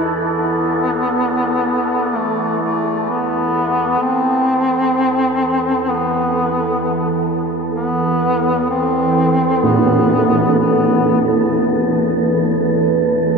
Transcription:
Already playing: synth drone E2 E3, synth texture A4
0.29 duduk B3
2.15 duduk A3
2.62 duduk A3
3.10 duduk B3
4.02 synth drone E2 E3, ambient pad E3, duduk C4, synth texture A4
4.99 ambient pad B4
5.90 duduk B3
7.76 duduk B3
8.70 duduk C4
9.63 duduk B3, tam-tam
10.59 duduk B3

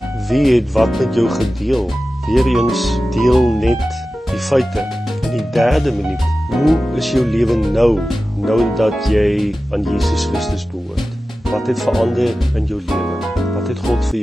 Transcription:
Already playing: upright bass G#1
0.00 grand piano F#5
0.30 grand piano D#5
0.44 upright bass C2, kick, snare, hi-hat pedal
0.76 grand piano F#3 A#3 C4 D#4, snare
0.92 upright bass G#1, brush sweep, kick, snare
1.24 grand piano F#3 A#3 C4 D#4
1.40 upright bass A#1, kick, snare, hi-hat pedal
1.56 snare
1.73 snare
1.88 upright bass C#2, grand piano B5, brush sweep, kick, snare
2.23 grand piano A#5
2.36 upright bass B1, grand piano B5, kick, snare, hi-hat pedal
2.55 grand piano C#6
2.67 grand piano F#3 G#3 C#4 D4 B5, muted upright bass stroke, snare
2.84 upright bass A#1, grand piano A#5, brush sweep, kick, snare
3.18 grand piano B5
3.31 upright bass D2, grand piano G#5, kick, snare, hi-hat pedal
3.64 grand piano G5, kick
3.79 upright bass D#2, grand piano F#5, brush sweep, kick, snare
4.11 grand piano A#4, muted upright bass stroke
4.27 upright bass F#2, grand piano C#5, kick, snare, hi-hat pedal
4.60 grand piano F5, snare
4.75 upright bass G#2, grand piano F#5, snare
4.91 snare
5.07 grand piano A#4, snare
5.22 upright bass A#2, grand piano D#5, hi-hat pedal, mid tom
5.38 mid tom
5.55 grand piano F#5, mid tom
5.71 upright bass C#2, grand piano F5, brush sweep, kick, snare, crash
6.04 grand piano F#5
6.19 upright bass D#2, grand piano A#5, kick, snare, hi-hat pedal
6.51 grand piano F3 G#3 B3 D#4 F#5, muted upright bass stroke, snare
6.67 upright bass B1, grand piano F5, brush sweep, kick, snare
7.01 grand piano D#5
7.15 upright bass C#2, grand piano C#5, kick, snare, hi-hat pedal
7.47 grand piano C5, snare
7.62 upright bass F#1, grand piano A#4, brush sweep, kick, snare
7.97 grand piano E4
8.10 upright bass G#1, kick, snare, hi-hat pedal
8.42 grand piano G#3 A#3 C#4 E4, muted upright bass stroke
8.57 upright bass A#1, grand piano A#4 E5 F#5 A#5, brush sweep, kick, snare
8.90 grand piano G#4 C#5 E5 G#5, muted upright bass stroke
9.05 upright bass B1, kick, snare, hi-hat pedal
9.38 snare
9.53 upright bass C#2, brush sweep, kick, snare
9.85 grand piano G#3 B3 D#4 F4
10.01 upright bass D#2, grand piano A#4 A#5, kick, snare, hi-hat pedal
10.34 grand piano G#4 D#5 F5 G#5, snare
10.48 upright bass F2, brush sweep, kick, snare
10.97 upright bass A#2, kick, snare, hi-hat pedal
11.29 snare
11.45 upright bass G#2, grand piano A#3 B3 D#4 F#4 A#4 A#5, brush sweep, kick, snare
11.77 grand piano G#4 B4 D#5 G#5, snare
11.92 upright bass F#2, grand piano A#3 B3 D#4 F#4, kick, snare, hi-hat pedal
12.26 snare
12.40 upright bass C#2, brush sweep, kick, snare
12.73 muted upright bass stroke
12.88 upright bass F2, grand piano G#3 B3 D#4 F4 C#5 F5 G#5 C#6, kick, snare, hi-hat pedal
13.21 grand piano B4 F5 G#5 B5, snare
13.35 upright bass F#2, grand piano G#3 A#3 C#4 E4, brush sweep, kick, snare
13.83 upright bass B1, grand piano G#3 A#3 C#4 D#4 G#5, kick, snare, hi-hat pedal

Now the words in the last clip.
Wie het wat met jou gedeel? Weereens deel net die feite. In die derde minuut, hoe is jou lewe nou? Nou dat jy aan Jesus Christus behoort. Wat het verander in jou lewe? Wat het God vir